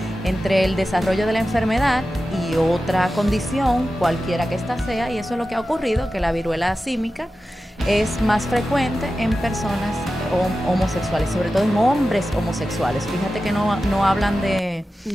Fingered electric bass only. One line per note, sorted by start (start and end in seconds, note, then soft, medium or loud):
0.00 0.13 A1 medium
0.26 0.51 A1 medium
0.65 0.89 A1 medium
1.02 1.27 A1 medium
1.39 1.64 A1 medium
1.78 2.02 E1 loud
2.15 2.40 E1 medium
2.52 3.02 E1 loud
3.28 3.53 E1 medium
3.66 3.91 E1 medium
4.02 4.27 E1 medium
4.40 4.65 B1 medium
7.81 8.14 E1 loud
8.18 8.52 E1 loud
8.55 8.89 E1 medium
8.93 9.27 E1 medium
9.31 9.65 E1 medium
9.68 10.02 E1 medium
10.06 10.40 E1 medium
10.43 10.77 E1 medium
10.82 11.15 A1 loud
11.19 11.53 A1 medium
11.57 11.91 A1 loud
11.95 12.28 A1 medium
12.33 12.66 A1 medium
12.70 13.04 A1 medium
13.08 13.42 A1 medium
13.45 13.79 D#2 medium
13.83 14.17 E1 medium
14.21 14.55 E1 medium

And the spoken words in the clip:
entre el desarrollo de la enfermedad y otra condición, cualquiera que ésta sea, y eso es lo que ha ocurrido, que la viruela símica es más frecuente en personas hom- homosexuales, sobre todo en hombres homosexuales. Fíjate que no, no hablan de,